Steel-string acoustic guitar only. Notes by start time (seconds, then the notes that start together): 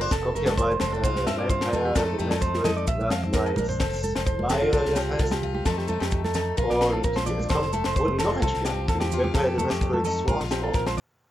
Already playing: F4
0.01 D4
0.12 F2 A4
0.36 A3
0.58 F3
0.82 C4
1.04 C3 F4
1.29 C4
1.51 F3
1.75 F4
1.96 F2 F3 A3 D#4 A4
2.20 A3
2.42 F3
2.66 D#4
2.88 A#2, muted steel-string acoustic guitar stroke
3.12 C4
3.35 F3
3.58 D4
3.80 F2 A4
4.27 F3
4.51 C4
4.73 C3 F4
4.96 C4
5.19 F3
5.43 F4
5.66 F2 F3 A3 D#4 A4
5.90 A3
6.12 F3
6.35 D#4
6.57 A#2 F4
6.82 C4
7.04 F3
7.28 D4
7.50 F2 A4
7.74 A3
7.96 F3
8.20 C4
8.43 C3 F4
8.67 C4
9.13 F4
9.35 F2 A4
9.59 A3
9.83 F3
10.06 D#4
10.28 A#2 F4
10.52 C4
10.73 F3